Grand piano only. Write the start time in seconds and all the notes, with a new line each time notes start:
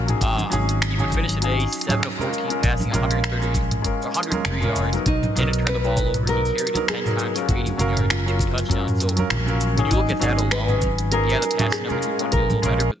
0.06 F#3 C#4 D#4 G#4
0.49 F#3 C#4 D#4 G#4
0.97 F#3 C#4 D#4 G#4
1.41 F#3 C#4 D#4 G#4
1.88 F#3 C#4 D#4 G#4
2.17 G#3 C#4 F4 A#4
2.48 G#3 C#4 F4 A#4
2.91 G#3 C#4 F4 A#4
3.39 G#3 C#4 F4 A#4
3.82 G#3 C#4 F4 A#4
4.30 G#3 C#4 F4 A#4
4.61 G#3 C#4 F4 A#4
4.92 F#3 B3 D#4 A#4
5.35 F#3 B3 D#4 A#4
5.83 F#3 B3 D#4 B4
6.26 F#3 B3 D#4 A#4
6.74 F#3 B3 D#4 A#4
7.04 F#3 B3 D#4 A#4
7.34 F#3 C#4 F4 A#4
7.77 F#3 C#4 A#4 F5
8.25 F#3 C#4 F4 A#4
8.68 F#3 C#4 F4 A#4
9.16 F#3 C#4 F4 A#4
9.45 F#3 C#4 F4 A#4
9.76 F#3 C#4 D#4 G#4
10.19 F#3 C#4 D#4 G#4
10.66 F#3 C#4 D#4 G#4
11.11 F#3 C#4 D#4 G#4
11.59 F#3 C#4 D#4 G#4
11.88 G#3 C#4 F4 A#4
12.19 G#3 C#4 F4 A#4
12.62 G#3 C#4 F4 A#4